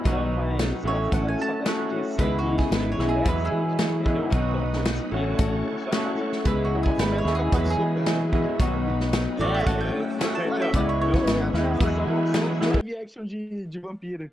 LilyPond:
<<
  \new Staff \with { instrumentName = "Mandolin" } { \time 4/4 \key e \major \tempo 4 = 112 << { r4. cis''8 fis''16 gis''16 a''8 r4 | \tuplet 3/2 { b'8 fis'8 gis'8 b'8 cis''8 gis'8 b'8 gis'4~ } gis'16 r8. | r1 | \tuplet 3/2 { b'8 fis'8 gis'8 b'8 cis''8 gis'8 b'8 gis'4~ } gis'16 r8. |
r4. d''16 e''16 fis''16 g''4 a''8 e''16 | d''16 cis''16 cis''4 r2 r8 | } \\ { r1 | r2 \tuplet 3/2 { r8 e'4~ } e'8 r8 | r1 | r1 |
r1 | r1 | } >> }
  \new Staff \with { instrumentName = "Tonewheel organ" } { \time 4/4 \key e \major r1 | r1 | <dis' fis' b' dis''>4. <cis' fis' a' cis''>2~ <cis' fis' a' cis''>8 | <cis' e' gis' b'>2 <b e' fis' gis'>2 |
<b dis' fis' b'>4. <fis a cis' a'>2~ <fis a cis' a'>8 | <b cis' e' gis'>2 <b e' fis' gis'>2 | }
  \new Staff \with { instrumentName = "Steel-string acoustic guitar" } { \time 4/4 \key e \major <b, dis fis b dis' b'>8 <fis b dis' b'>8 <fis b dis' b'>8 <cis' fis' a'>8 <a cis' fis' a'>8 <cis' fis' a'>8 <a cis' fis' a'>8 <cis' fis' a'>8 | <cis gis b e' gis'>8 <b e' gis'>8 <gis b e' gis'>8 <b e' gis'>8 <e fis b e' gis'>8 <b e' gis'>8 <fis b e' gis'>8 <b e' gis'>8 | <b, dis fis b dis' b'>8 <fis b dis' b'>8 <fis b dis' b'>8 <cis' fis' a'>8 <a cis' fis' a'>8 <cis' fis' a'>8 <a cis' fis' a'>8 <cis' fis' a'>8 | <cis gis b e' gis'>8 <b e' gis'>8 <gis b e' gis'>8 <b e' gis'>8 <e fis b fis' gis'>8 <b fis' gis'>8 <fis b fis' gis'>8 <b fis' gis'>8 |
<b, dis fis b dis' b'>8 <fis b dis' b'>8 <fis b dis' b'>8 <cis' fis' a'>8 <a cis' fis' a'>8 <cis' fis' a'>8 <a cis' fis' a'>8 <cis' fis' a'>8 | <cis gis b e' b'>8 <b e' b'>8 <gis b e' b'>8 <b e' b'>8 <e fis b e' gis'>8 <b e' gis'>8 <fis b e' gis'>8 <b e' gis'>8 | }
  \new Staff \with { instrumentName = "Clean electric guitar" } { \clef bass \time 4/4 \key e \major <b, fis b dis' fis'>4. <a, fis a cis' fis'>4. <a, fis a cis' fis'>4 | <cis e gis b e'>4. <cis e gis b e'>8 <e, b, fis gis b e'>4. <e, b, fis gis b e'>8 | <b, fis b dis' fis'>4. <a, fis a cis' fis'>4. <a, fis a cis' fis'>4 | <cis e gis b e'>4. <cis e gis b e'>8 <e, b, fis gis b e'>4. <e, b, fis gis b e'>8 |
<b, fis b dis' fis'>4. <a, fis a cis' fis'>4. <a, fis a cis' fis'>4 | <cis e gis b e'>4. <cis e gis b e'>8 <e, b, fis gis b e'>4. <e, b, fis gis b e'>8 | }
  \new Staff \with { instrumentName = "Fingered electric bass" } { \clef bass \time 4/4 \key e \major b,,4. a,,8 a,,8 r4. | cis,4 gis,,8 b,,8 e,8 e4. | b,,4. a,,8 a,,8 r4. | cis,4 gis,,8 dis,8 e,8 e4. |
b,,4. a,,8 a,,8 r4. | cis,4 gis,,8 dis,8 e,8 e4. | }
  \new DrumStaff \with { instrumentName = "Drums" } \drummode { \time 4/4 <hh bd>4 <hh sn>4 <hh bd>4 <hh sn>4 | <hh bd>8. <bd sn>16 <hh sn>8 sn8 <hh bd>4 <hh sn>8 bd8 | <hh bd>8. sn16 <hh sn>4 <hh bd>4 <hh sn>8. sn16 | <hh bd>8. bd16 <hh sn>8 sn8 <hh bd>4 <hh sn>8 bd8 |
<hh bd>8. sn16 <hh sn>4 <hh bd>4 <hh sn>4 | <hh bd>8. <bd sn>16 <hh sn>8 sn8 <hh bd>4 <hh sn>8 sn16 bd16 | }
>>